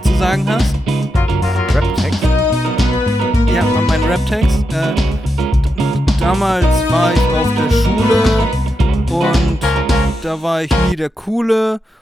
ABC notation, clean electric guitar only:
X:1
M:4/4
L:1/16
Q:1/4=110
K:C#mix
V:1 name="Clean electric guitar"
[G,DEB]2 z [G,DEB] z2 [G,DEB] z2 [F,CEA] z3 [F,CEA] z2 | [F,B,DA] z2 [F,B,DA] [F,B,DA] z2 [F,B,DA] z [F,B,DA] [F,B,DA] z2 [F,B,DA] z2 | [G,CFB] z2 [G,CFB] [G,CFB] z2 [G,CEA] z2 [G,CEA] z2 [G,CEA] z2 | [F,B,DA] z2 [F,B,DA] [F,B,DA] z2 [F,B,DA] z [F,B,DA] [F,B,DA] z2 [F,B,DA] z2 |
[G,CFB] z2 [G,CFB] [G,CFB] z2 [G,CEA] [G,CEA]2 z4 [G,CEA]2 |]